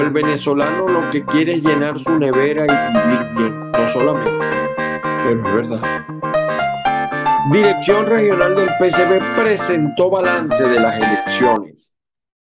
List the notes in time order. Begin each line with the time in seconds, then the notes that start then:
0.08 C3, muted clean electric guitar stroke
0.22 A#3 D#4 G4 C5
0.34 B1, muted clean electric guitar stroke
0.48 muted clean electric guitar stroke
0.60 C2 A#3 D#4 G4 C5
0.87 C3 A#3 D#4 G4 C5
1.01 A#3 D#4 G4 C5
1.13 C2
1.28 A#3 D#4 G4 C5
1.39 C3, muted clean electric guitar stroke
1.53 muted clean electric guitar stroke
1.65 C2 A#3 D#4 G4 C5
1.79 muted clean electric guitar stroke
1.91 C3, muted clean electric guitar stroke
2.06 C3 A#3 D#4 G4 C5
2.17 C3, muted clean electric guitar stroke
2.32 A#3 D#4 G4 C5
2.44 D2, muted clean electric guitar stroke
2.58 muted clean electric guitar stroke
2.69 D#2 A#3 D#4 G4 C5 F5
2.95 D#3 A#3 D#4 G4 C5 D#5
3.10 A#3 D#4 G4 C5
3.22 D#2, muted clean electric guitar stroke
3.36 A#3 D#4 G4 C5
3.47 D#3, muted clean electric guitar stroke
3.62 muted clean electric guitar stroke
3.73 D#2 A#3 D#4 G4 C5 D#5
3.89 muted clean electric guitar stroke
4.00 D#3 C5, muted clean electric guitar stroke
4.13 D#3 A#3 D#4 G4 C5
4.26 D#3 A#4
4.40 A#3 D#4 G4 C5
4.50 D2 A#3 D#4 G4 C5
4.66 muted clean electric guitar stroke
4.77 D#2 A#3 D#4 G4 C5
5.03 D#3 A#3 D#4 G4 C5
5.18 A#3 D#4 G4 C5
5.30 D#2
5.45 A#3 D#4 G4 C5
5.56 D#3
5.71 muted clean electric guitar stroke
5.82 D#2 A#3 D#4 G4 C5
5.98 muted clean electric guitar stroke
6.08 D#3, muted clean electric guitar stroke
6.22 D#3 A#3 D#4 G4 C5
6.34 D#3 D#5, muted clean electric guitar stroke
6.48 A#3 D#4 G4 C5
6.59 C#2 F5, muted clean electric guitar stroke
6.74 muted clean electric guitar stroke
6.85 D2 C4 F4 A4 D5 G5
7.11 D3 C4 F4 A4 D5
7.25 C4 F4 A4 D5 A5
7.37 D2, muted clean electric guitar stroke
7.51 C4 F4 A4 D5
7.63 D3 F5, muted clean electric guitar stroke
7.78 muted clean electric guitar stroke
7.89 D2 C4 F4 A4 D5
8.04 muted clean electric guitar stroke
8.15 D3, muted clean electric guitar stroke
8.30 D3 C4 F4 A4 D5
8.41 D3 D5, muted clean electric guitar stroke
8.56 C4 F4 A4 D5
8.67 A#1 F5, muted clean electric guitar stroke
8.82 muted clean electric guitar stroke
8.93 C4 F4 A4 D5 F5
9.20 A#2 C4 F4 A4 D5
9.34 C4 F4 A4 D5
9.45 A#1, muted clean electric guitar stroke
9.59 C4 F4 A4 D5
9.71 A#2, muted clean electric guitar stroke
9.86 muted clean electric guitar stroke
9.97 A#1, muted clean electric guitar stroke
10.12 muted clean electric guitar stroke
10.23 A#2 C4 F4 A4 D5
10.38 A#2, muted clean electric guitar stroke
10.49 A#2 D#5, muted clean electric guitar stroke
10.64 C4 F4 A4 D5
10.75 G1 F5, muted clean electric guitar stroke
10.89 muted clean electric guitar stroke
11.00 D4 F4 A#4 D5 G5
11.26 G2 D4 F4 A#4 D5
11.41 D4 F4 A#4 D5 A5
11.53 G1, muted clean electric guitar stroke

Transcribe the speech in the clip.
El venezolano lo que quiere es llenar su nevera y vivir bien, no solamente, pero es verdad. Dirección Regional del PCB presentó balance de las elecciones.